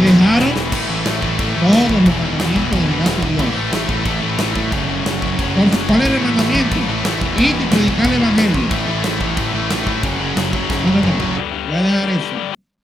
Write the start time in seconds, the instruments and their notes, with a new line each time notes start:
Already playing: distorted electric guitar E2 B2 E3
0.05 distorted electric guitar E2 B2 E3, picked electric bass E2, snare
0.20 picked electric bass E1, distorted electric guitar E2 B2 E3
0.37 picked electric bass E1, distorted electric guitar E2 B2 E3, snare
0.55 picked electric bass E1, distorted electric guitar E2 B2 E3, snare
0.71 picked electric bass A1, distorted electric guitar A2 E3 A3, kick, crash
0.88 picked electric bass A1, distorted electric guitar A2 E3 A3
1.05 picked electric bass A1, distorted electric guitar A2 E3 A3, snare, crash
1.21 picked electric bass A1, distorted electric guitar A2 E3 A3, kick
1.38 picked electric bass A1, distorted electric guitar A2 E3 A3, kick, crash
1.55 picked electric bass A1, distorted electric guitar A2 E3 A3
1.72 picked electric bass D2, distorted electric guitar A2 E3 A3, snare, crash
1.89 picked electric bass E1, distorted electric guitar E2 B2 E3, kick
2.06 picked electric bass E1, distorted electric guitar E2 B2 E3, kick, crash
2.23 distorted electric guitar E2 B2 E3
2.39 picked electric bass E1, distorted electric guitar E2 B2 E3, snare, crash
2.56 distorted electric guitar E2 B2 E3, kick
2.72 picked electric bass E1, distorted electric guitar E2 B2 E3, kick, crash
2.89 distorted electric guitar E2 B2 E3
3.06 picked electric bass E1, distorted electric guitar E2 B2 E3, snare, crash
3.22 picked electric bass E1, distorted electric guitar E2 B2 E3, kick
3.38 picked electric bass A1, distorted electric guitar A2 E3 A3, kick, crash
3.55 picked electric bass A1, distorted electric guitar A2 E3 A3
3.71 picked electric bass A1, distorted electric guitar A2 E3 A3, snare, crash
3.88 picked electric bass A1, distorted electric guitar A2 E3 A3, kick
4.04 picked electric bass A1, distorted electric guitar A2 E3 A3, kick, crash
4.21 picked electric bass A1, distorted electric guitar A2 E3 A3
4.38 picked electric bass A1, distorted electric guitar A2 E3 A3, snare, crash
4.54 distorted electric guitar A2 E3 A3, picked electric bass A2, kick
4.70 picked electric bass F#1, distorted electric guitar F#2 C#3 F#3, kick, crash
4.87 distorted electric guitar F#2 C#3 F#3
5.05 picked electric bass F#1, distorted electric guitar F#2 C#3 F#3, snare, crash
5.21 distorted electric guitar F#2 C#3 F#3, kick
5.37 picked electric bass F#1, distorted electric guitar F#2 C#3 F#3, kick, crash
5.55 distorted electric guitar F#2 C#3 F#3
5.71 picked electric bass F#1, distorted electric guitar F#2 C#3 F#3, snare, crash
5.88 picked electric bass F#1, distorted electric guitar F#2 C#3 F#3, kick
6.05 picked electric bass A1, distorted electric guitar A2 E3 A3, kick, crash
6.21 picked electric bass A1, distorted electric guitar A2 E3 A3
6.38 picked electric bass A1, distorted electric guitar A2 E3 A3, snare, crash
6.54 picked electric bass A1, distorted electric guitar A2 E3 A3, kick
6.71 picked electric bass A1, distorted electric guitar A2 E3 A3, kick, crash
6.87 picked electric bass A1, distorted electric guitar A2 E3 A3
7.04 picked electric bass A1, distorted electric guitar A2 E3 A3, snare, crash
7.20 picked electric bass E1, distorted electric guitar E2 B2 E3, kick
7.37 picked electric bass E1, distorted electric guitar E2 B2 E3, kick, crash
7.53 distorted electric guitar E2 B2 E3
7.70 picked electric bass E1, distorted electric guitar E2 B2 E3, snare, crash
7.87 distorted electric guitar E2 B2 E3, kick
8.04 picked electric bass E1, distorted electric guitar E2 B2 E3, kick, crash
8.21 distorted electric guitar E2 B2 E3
8.37 picked electric bass E1, distorted electric guitar E2 B2 E3, snare, crash
8.54 picked electric bass B1, distorted electric guitar E2 B2 E3, kick
8.70 picked electric bass A1, distorted electric guitar A2 E3 A3, kick, crash
8.87 picked electric bass A1, distorted electric guitar A2 E3 A3
9.03 picked electric bass A1, distorted electric guitar A2 E3 A3, snare, crash
9.20 picked electric bass A1, distorted electric guitar A2 E3 A3, kick
9.36 picked electric bass A1, distorted electric guitar A2 E3 A3, kick, crash
9.53 picked electric bass A1, distorted electric guitar A2 E3 A3
9.70 picked electric bass A1, distorted electric guitar A2 E3 A3, snare, crash
9.86 picked electric bass A2, distorted electric guitar A2 E3 A3, kick
10.03 picked electric bass F#1, distorted electric guitar F#2 C#3 F#3, kick, crash
10.19 distorted electric guitar F#2 C#3 F#3
10.36 picked electric bass F#1, distorted electric guitar F#2 C#3 F#3, snare, crash
10.53 distorted electric guitar F#2 C#3 F#3, kick
10.69 picked electric bass F#1, distorted electric guitar F#2 C#3 F#3, kick, snare
10.86 distorted electric guitar F#2 C#3 F#3
11.02 picked electric bass F#1, distorted electric guitar F#2 C#3 F#3, mid tom
11.19 picked electric bass F#1, distorted electric guitar F#2 C#3 F#3, floor tom
11.35 distorted electric guitar G2 D3 G3
11.52 distorted electric guitar G2 D3 G3
11.69 distorted electric guitar G2 D3 G3
11.85 distorted electric guitar G2 D3 G3
12.02 distorted electric guitar G2 D3 G3
12.19 distorted electric guitar G2 D3 G3
12.35 distorted electric guitar G2 D3 G3